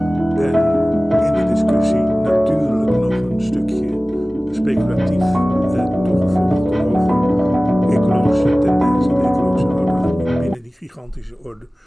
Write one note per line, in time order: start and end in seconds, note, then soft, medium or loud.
0.00 1.08 E2 medium
0.00 1.15 E3 soft
0.00 0.93 G#3 soft
0.00 0.28 D4 soft
0.00 0.55 F#5 medium
0.17 0.48 E4 soft
0.35 0.67 G#4 soft
0.54 0.86 E4 soft
0.54 1.09 E5 medium
0.74 1.05 D4 soft
0.93 1.13 G#3 soft
1.11 2.84 D2 medium
1.11 1.69 E5 medium
1.33 1.63 F#3 soft
1.51 1.82 A3 soft
1.68 2.01 D4 soft
1.68 2.27 D5 medium
1.90 2.21 F#4 soft
2.10 2.41 A4 soft
2.26 2.60 F#4 soft
2.26 2.88 C#5 medium
2.48 2.81 D4 soft
2.68 2.89 A3 soft
2.88 4.71 B1 soft
2.88 4.43 B4 medium
3.09 3.42 F#3 soft
3.31 3.63 A3 soft
3.52 3.84 D4 soft
3.72 4.04 F#4 soft
3.93 4.25 A4 soft
4.13 4.46 F#4 soft
4.35 4.67 D4 soft
4.56 4.76 A3 soft
4.77 6.47 B1 soft
4.77 5.00 D5 soft
4.93 5.27 F#2 soft
4.93 5.15 C#5 soft
5.06 5.29 D5 soft
5.15 5.46 F#3 soft
5.21 5.44 F#5 soft
5.35 5.66 B3 soft
5.35 5.58 C#6 soft
5.50 5.73 C#5 soft
5.55 5.86 D4 soft
5.64 5.87 D5 soft
5.74 6.04 B3 soft
5.78 6.02 F#5 soft
5.93 6.24 F#3 soft
5.93 6.16 D5 soft
6.07 6.30 C#5 soft
6.12 6.43 F#2 soft
6.21 6.45 D5 soft
6.31 6.50 F#3 soft
6.35 6.50 F#5 soft
6.50 8.19 D2 medium
6.50 6.74 D5 soft
6.65 6.88 B4 soft
6.71 7.01 A2 soft
6.80 7.03 D5 soft
6.90 7.20 F#3 soft
6.94 7.17 F#5 soft
7.08 7.39 B3 soft
7.08 7.32 B5 soft
7.23 7.46 B4 soft
7.29 7.59 D4 soft
7.39 7.61 D5 soft
7.49 7.79 B3 soft
7.54 7.76 F#5 soft
7.68 7.98 F#3 soft
7.68 7.90 D5 medium
7.83 8.04 B4 soft
7.88 8.17 A2 soft
7.96 8.18 D5 medium
8.06 8.24 F#3 soft
8.11 8.24 F#5 medium
8.25 10.00 D2 medium
8.25 8.47 C#5 medium
8.39 8.61 B4 soft
8.44 8.74 D3 soft
8.52 8.75 C#5 medium
8.62 8.92 F#3 soft
8.68 8.90 F#5 soft
8.81 9.12 B3 soft
8.81 9.04 B5 soft
8.94 9.18 B4 soft
9.01 9.32 C#4 soft
9.09 9.34 C#5 soft
9.20 9.52 B3 soft
9.24 9.49 F#5 soft
9.38 9.72 F#3 soft
9.38 9.64 C#5 soft
9.55 9.80 B4 soft
9.59 9.94 D3 soft
9.71 9.97 C#5 soft
9.82 10.04 F#3 soft
9.87 10.03 F#5 soft
10.03 10.55 E2 soft
10.03 10.30 D5 soft
10.20 10.46 B4 soft
10.25 10.55 B2 soft
10.36 10.55 D5 soft
10.47 10.55 G3 soft